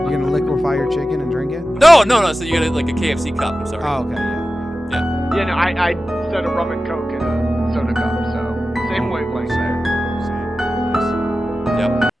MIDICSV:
0, 0, Header, 1, 3, 480
1, 0, Start_track
1, 0, Key_signature, 4, "major"
1, 0, Tempo, 875912
1, 1384, Time_signature, 3, 2, 24, 8
1, 1858, Tempo, 761421
1, 4738, Tempo, 807537
1, 5218, Tempo, 722892
1, 7428, End_track
2, 0, Start_track
2, 0, Title_t, "Grand piano"
2, 0, Program_c, 0, 0
2, 0, Note_on_c, 0, 35, 45
2, 0, Note_on_c, 0, 73, 55
2, 0, Note_on_c, 0, 78, 64
2, 0, Note_on_c, 0, 85, 78
2, 74, Control_c, 0, 64, 127
2, 176, Note_off_c, 0, 35, 0
2, 182, Note_on_c, 0, 52, 32
2, 186, Note_on_c, 0, 59, 33
2, 188, Note_on_c, 0, 66, 37
2, 405, Note_off_c, 0, 78, 0
2, 406, Note_off_c, 0, 73, 0
2, 424, Note_off_c, 0, 85, 0
2, 425, Note_on_c, 0, 83, 55
2, 434, Note_on_c, 0, 71, 44
2, 434, Note_on_c, 0, 78, 41
2, 645, Note_off_c, 0, 52, 0
2, 647, Note_off_c, 0, 59, 0
2, 648, Note_off_c, 0, 66, 0
2, 667, Note_on_c, 0, 52, 32
2, 670, Note_on_c, 0, 59, 34
2, 670, Note_on_c, 0, 66, 37
2, 883, Note_off_c, 0, 52, 0
2, 884, Note_off_c, 0, 59, 0
2, 884, Note_off_c, 0, 66, 0
2, 886, Note_off_c, 0, 78, 0
2, 887, Note_off_c, 0, 71, 0
2, 904, Note_off_c, 0, 83, 0
2, 906, Note_on_c, 0, 35, 45
2, 915, Control_c, 0, 64, 0
2, 1001, Control_c, 0, 64, 127
2, 1138, Note_off_c, 0, 35, 0
2, 1147, Note_on_c, 0, 51, 31
2, 1147, Note_on_c, 0, 59, 28
2, 1151, Note_on_c, 0, 66, 37
2, 1363, Note_off_c, 0, 51, 0
2, 1363, Note_off_c, 0, 59, 0
2, 1365, Note_off_c, 0, 66, 0
2, 1378, Note_on_c, 0, 28, 59
2, 1378, Note_on_c, 0, 83, 78
2, 1381, Note_on_c, 0, 40, 63
2, 1385, Note_on_c, 0, 71, 65
2, 1395, Control_c, 0, 64, 0
2, 1499, Control_c, 0, 64, 127
2, 1502, Note_on_c, 0, 59, 43
2, 1625, Note_on_c, 0, 56, 46
2, 1696, Note_off_c, 0, 59, 0
2, 1748, Note_on_c, 0, 59, 42
2, 1813, Note_off_c, 0, 56, 0
2, 1836, Note_off_c, 0, 71, 0
2, 1854, Note_off_c, 0, 83, 0
2, 1857, Note_on_c, 0, 88, 88
2, 1860, Note_on_c, 0, 68, 51
2, 1864, Note_on_c, 0, 76, 67
2, 1935, Note_off_c, 0, 59, 0
2, 1984, Note_on_c, 0, 69, 35
2, 2058, Note_off_c, 0, 68, 0
2, 2106, Note_off_c, 0, 69, 0
2, 2109, Note_on_c, 0, 68, 44
2, 2230, Note_on_c, 0, 59, 47
2, 2301, Note_off_c, 0, 68, 0
2, 2326, Note_off_c, 0, 76, 0
2, 2346, Note_on_c, 0, 92, 89
2, 2347, Note_off_c, 0, 88, 0
2, 2348, Note_on_c, 0, 56, 45
2, 2350, Note_on_c, 0, 80, 67
2, 2422, Note_off_c, 0, 59, 0
2, 2471, Note_on_c, 0, 64, 41
2, 2541, Note_off_c, 0, 56, 0
2, 2591, Note_on_c, 0, 68, 47
2, 2662, Note_off_c, 0, 64, 0
2, 2713, Note_on_c, 0, 59, 44
2, 2782, Note_off_c, 0, 68, 0
2, 2800, Note_off_c, 0, 28, 0
2, 2802, Note_off_c, 0, 40, 0
2, 2805, Note_off_c, 0, 80, 0
2, 2826, Note_on_c, 0, 90, 88
2, 2827, Note_on_c, 0, 28, 53
2, 2828, Note_off_c, 0, 92, 0
2, 2831, Note_off_c, 0, 59, 0
2, 2832, Note_on_c, 0, 40, 62
2, 2834, Note_on_c, 0, 78, 69
2, 2840, Control_c, 0, 64, 0
2, 2955, Note_on_c, 0, 61, 47
2, 2957, Control_c, 0, 64, 127
2, 3055, Note_off_c, 0, 78, 0
2, 3067, Note_off_c, 0, 90, 0
2, 3071, Note_on_c, 0, 88, 87
2, 3075, Note_on_c, 0, 57, 44
2, 3076, Note_on_c, 0, 76, 68
2, 3144, Note_off_c, 0, 61, 0
2, 3195, Note_on_c, 0, 61, 44
2, 3262, Note_off_c, 0, 57, 0
2, 3315, Note_on_c, 0, 69, 48
2, 3381, Note_off_c, 0, 61, 0
2, 3437, Note_on_c, 0, 71, 39
2, 3500, Note_off_c, 0, 69, 0
2, 3522, Note_off_c, 0, 76, 0
2, 3544, Note_off_c, 0, 88, 0
2, 3549, Note_off_c, 0, 71, 0
2, 3553, Note_on_c, 0, 87, 83
2, 3558, Note_on_c, 0, 69, 51
2, 3559, Note_on_c, 0, 75, 68
2, 3681, Note_on_c, 0, 61, 48
2, 3743, Note_off_c, 0, 69, 0
2, 3775, Note_off_c, 0, 75, 0
2, 3789, Note_off_c, 0, 87, 0
2, 3794, Note_on_c, 0, 85, 88
2, 3799, Note_on_c, 0, 57, 49
2, 3803, Note_on_c, 0, 73, 69
2, 3866, Note_off_c, 0, 61, 0
2, 3916, Note_on_c, 0, 66, 46
2, 3984, Note_off_c, 0, 57, 0
2, 4034, Note_on_c, 0, 69, 46
2, 4102, Note_off_c, 0, 66, 0
2, 4147, Note_on_c, 0, 61, 45
2, 4219, Note_off_c, 0, 69, 0
2, 4235, Note_off_c, 0, 28, 0
2, 4237, Note_off_c, 0, 40, 0
2, 4246, Note_off_c, 0, 73, 0
2, 4259, Note_on_c, 0, 27, 57
2, 4260, Note_on_c, 0, 87, 90
2, 4263, Note_off_c, 0, 61, 0
2, 4264, Note_on_c, 0, 39, 60
2, 4266, Note_off_c, 0, 85, 0
2, 4266, Note_on_c, 0, 75, 73
2, 4270, Control_c, 0, 64, 0
2, 4377, Note_on_c, 0, 59, 48
2, 4391, Control_c, 0, 64, 127
2, 4501, Note_on_c, 0, 57, 49
2, 4567, Note_off_c, 0, 59, 0
2, 4617, Note_on_c, 0, 59, 50
2, 4690, Note_off_c, 0, 57, 0
2, 4712, Note_off_c, 0, 75, 0
2, 4734, Note_off_c, 0, 87, 0
2, 4737, Note_on_c, 0, 90, 96
2, 4741, Note_on_c, 0, 69, 57
2, 4742, Note_on_c, 0, 78, 72
2, 4806, Note_off_c, 0, 59, 0
2, 4858, Note_on_c, 0, 71, 41
2, 4927, Note_off_c, 0, 69, 0
2, 4976, Note_on_c, 0, 69, 52
2, 4977, Note_off_c, 0, 71, 0
2, 5096, Note_on_c, 0, 59, 52
2, 5169, Note_off_c, 0, 69, 0
2, 5195, Note_off_c, 0, 78, 0
2, 5212, Note_on_c, 0, 95, 106
2, 5216, Note_off_c, 0, 90, 0
2, 5219, Note_on_c, 0, 57, 47
2, 5219, Note_on_c, 0, 83, 86
2, 5292, Note_off_c, 0, 59, 0
2, 5340, Note_on_c, 0, 66, 49
2, 5420, Note_off_c, 0, 57, 0
2, 5471, Note_on_c, 0, 69, 49
2, 5537, Note_off_c, 0, 66, 0
2, 5588, Note_on_c, 0, 59, 50
2, 5660, Note_off_c, 0, 69, 0
2, 5678, Note_off_c, 0, 27, 0
2, 5680, Note_off_c, 0, 39, 0
2, 5680, Note_off_c, 0, 83, 0
2, 5701, Note_on_c, 0, 28, 64
2, 5703, Note_off_c, 0, 95, 0
2, 5703, Note_on_c, 0, 93, 103
2, 5706, Note_off_c, 0, 59, 0
2, 5708, Note_on_c, 0, 40, 64
2, 5708, Note_on_c, 0, 81, 78
2, 5715, Control_c, 0, 64, 0
2, 5829, Note_on_c, 0, 59, 54
2, 5833, Control_c, 0, 64, 127
2, 5929, Note_off_c, 0, 81, 0
2, 5938, Note_on_c, 0, 92, 115
2, 5944, Note_off_c, 0, 93, 0
2, 5945, Note_on_c, 0, 56, 50
2, 5947, Note_on_c, 0, 80, 76
2, 6020, Note_off_c, 0, 59, 0
2, 6070, Note_on_c, 0, 59, 51
2, 6140, Note_off_c, 0, 56, 0
2, 6188, Note_on_c, 0, 68, 56
2, 6263, Note_off_c, 0, 59, 0
2, 6314, Note_on_c, 0, 69, 46
2, 6382, Note_off_c, 0, 68, 0
2, 6405, Note_off_c, 0, 80, 0
2, 6426, Note_off_c, 0, 92, 0
2, 6427, Note_on_c, 0, 90, 96
2, 6432, Note_off_c, 0, 69, 0
2, 6432, Note_on_c, 0, 68, 64
2, 6435, Note_on_c, 0, 78, 79
2, 6546, Note_on_c, 0, 59, 59
2, 6621, Note_off_c, 0, 68, 0
2, 6654, Note_off_c, 0, 78, 0
2, 6664, Note_on_c, 0, 88, 115
2, 6666, Note_off_c, 0, 90, 0
2, 6669, Note_on_c, 0, 56, 61
2, 6672, Note_on_c, 0, 76, 79
2, 6737, Note_off_c, 0, 59, 0
2, 6786, Note_on_c, 0, 64, 56
2, 6858, Note_off_c, 0, 56, 0
2, 6901, Note_on_c, 0, 68, 51
2, 6976, Note_off_c, 0, 64, 0
2, 7022, Note_on_c, 0, 59, 55
2, 7093, Note_off_c, 0, 68, 0
2, 7113, Note_off_c, 0, 28, 0
2, 7117, Note_off_c, 0, 40, 0
2, 7117, Note_off_c, 0, 76, 0
2, 7136, Note_on_c, 0, 27, 74
2, 7139, Note_on_c, 0, 87, 102
2, 7140, Note_off_c, 0, 88, 0
2, 7141, Note_off_c, 0, 59, 0
2, 7145, Note_on_c, 0, 75, 94
2, 7146, Note_on_c, 0, 39, 73
2, 7153, Control_c, 0, 64, 0
2, 7262, Control_c, 0, 64, 127
2, 7263, Note_on_c, 0, 60, 59
2, 7362, Note_off_c, 0, 75, 0
2, 7375, Note_off_c, 0, 87, 0
2, 7375, Note_on_c, 0, 90, 120
2, 7379, Note_on_c, 0, 57, 65
2, 7382, Note_on_c, 0, 78, 83
2, 7428, Note_off_c, 0, 27, 0
2, 7428, Note_off_c, 0, 39, 0
2, 7428, Note_off_c, 0, 57, 0
2, 7428, Note_off_c, 0, 60, 0
2, 7428, Note_off_c, 0, 78, 0
2, 7428, Note_off_c, 0, 90, 0
2, 7428, End_track
3, 0, Start_track
3, 0, Title_t, "Flute"
3, 0, Program_c, 1, 73
3, 0, Note_on_c, 1, 66, 56
3, 1148, Note_off_c, 1, 66, 0
3, 7428, End_track
0, 0, End_of_file